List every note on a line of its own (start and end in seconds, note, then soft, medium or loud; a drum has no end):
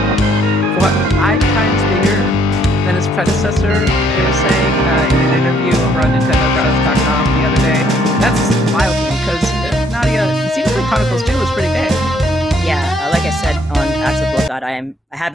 0.00 1.39 G#2 medium
0.00 1.40 D#3 loud
0.00 0.14 F#3 medium
0.00 1.40 G#3 loud
0.00 0.14 A#3 soft
0.00 0.15 C4 medium
0.00 0.18 D#5 medium
0.18 0.61 G#2 medium
0.18 0.40 C5 loud
0.18 kick loud
0.18 crash medium
0.43 0.61 A#4 loud
0.63 0.81 G#4 loud
0.79 1.01 F#1 medium
0.79 1.08 F#3 soft
0.79 1.09 A#3 medium
0.79 1.09 C4 medium
0.79 snare loud
0.79 crash medium
0.85 1.02 G4 medium
1.05 1.22 F4 medium
1.11 1.32 F#1 medium
1.11 kick medium
1.25 1.41 D4 loud
1.40 1.63 G1 medium
1.40 3.85 G2 medium
1.40 3.86 D3 medium
1.40 2.29 F3 medium
1.40 3.89 G3 medium
1.40 2.29 B3 medium
1.40 2.30 D4 medium
1.40 kick loud
1.40 crash medium
1.72 1.93 G1 medium
2.02 2.24 G1 loud
2.02 snare loud
2.02 crash medium
2.33 2.55 G1 loud
2.51 snare soft
2.64 3.07 G2 medium
2.64 kick loud
2.64 crash medium
3.25 3.47 F1 loud
3.25 snare loud
3.25 crash medium
3.56 3.78 F2 loud
3.56 kick medium
3.70 4.08 F5 loud
3.70 snare soft
3.87 4.09 C2 medium
3.87 6.32 C3 medium
3.87 6.34 G3 loud
3.87 6.34 C4 loud
3.87 kick loud
3.87 crash medium
4.10 4.29 D#5 medium
4.17 4.39 C2 loud
4.17 5.06 D#3 medium
4.17 5.06 A#3 soft
4.17 5.06 D4 medium
4.31 4.50 C5 medium
4.49 4.70 C2 loud
4.49 4.69 A#4 medium
4.49 snare loud
4.49 crash medium
4.72 4.90 G4 loud
4.80 5.01 C2 medium
4.92 5.11 F4 loud
4.97 snare soft
5.10 5.53 C3 loud
5.10 5.38 D#3 medium
5.10 5.38 A#3 soft
5.10 5.38 D4 medium
5.10 5.32 D#4 loud
5.10 kick loud
5.10 crash medium
5.34 5.52 C4 loud
5.54 5.72 A#3 medium
5.71 5.93 A#1 loud
5.71 5.92 G3 medium
5.71 snare loud
5.71 crash medium
5.95 7.13 C4 loud
6.02 6.24 A#2 medium
6.02 kick medium
6.20 snare soft
6.33 6.55 C2 medium
6.33 8.78 C3 medium
6.33 8.78 G3 medium
6.33 8.79 C4 loud
6.33 kick loud
6.33 crash medium
6.63 6.85 C2 medium
6.63 8.75 D#3 medium
6.63 8.76 A#3 medium
6.63 8.76 D4 medium
6.94 7.16 C2 loud
6.94 snare loud
6.94 crash medium
7.25 7.47 C2 medium
7.25 kick medium
7.56 7.99 C3 loud
7.56 kick loud
7.56 snare medium
7.74 snare medium
7.89 snare medium
8.05 snare medium
8.18 8.40 A#1 loud
8.18 snare medium
8.35 snare medium
8.49 8.71 A#2 loud
8.49 snare loud
8.66 snare loud
8.79 9.02 C2 medium
8.79 9.10 D#4 medium
8.79 kick loud
8.79 crash loud
9.10 9.32 C2 medium
9.10 9.68 F4 medium
9.10 open hi-hat medium
9.41 9.63 C2 medium
9.41 snare loud
9.41 open hi-hat medium
9.72 9.94 C2 medium
9.72 9.81 D#4 medium
9.72 kick medium
9.72 open hi-hat medium
9.89 snare soft
10.03 10.46 C3 medium
10.03 10.67 D#4 loud
10.03 kick loud
10.03 open hi-hat medium
10.34 open hi-hat medium
10.65 10.87 A#1 medium
10.65 11.16 C4 medium
10.65 snare loud
10.65 open hi-hat medium
10.96 11.18 A#2 medium
10.96 kick medium
10.96 open hi-hat medium
11.16 11.28 A#3 medium
11.27 11.49 F1 medium
11.27 11.57 C4 medium
11.27 kick loud
11.27 open hi-hat medium
11.58 11.80 F1 medium
11.58 11.88 D#4 medium
11.58 open hi-hat medium
11.89 12.11 F1 medium
11.89 12.21 C4 medium
11.89 snare loud
11.89 open hi-hat medium
12.20 12.42 F1 medium
12.20 12.53 D#4 medium
12.20 kick medium
12.20 open hi-hat medium
12.51 12.94 F2 medium
12.51 12.81 F4 loud
12.51 kick loud
12.51 open hi-hat medium
12.82 13.47 G4 loud
12.82 open hi-hat medium
13.12 13.34 D#2 loud
13.12 snare loud
13.12 open hi-hat medium
13.43 13.75 D#2 medium
13.43 13.54 F4 medium
13.43 kick medium
13.43 open hi-hat medium
13.75 13.97 C2 medium
13.75 14.48 D#4 medium
13.75 kick loud
13.75 open hi-hat medium
14.06 14.28 C2 medium
14.06 open hi-hat medium
14.37 14.48 C2 loud
14.37 snare loud
14.37 open hi-hat medium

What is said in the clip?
what five times bigger than its predecessor? They were saying uh, in an interview over on Nintendo.com the other day. That's wild to me because uh, Nadia, Xenoblade Chronicles Two is pretty big. Yeah, uh, like I said on Axe of the Blood God, I am I have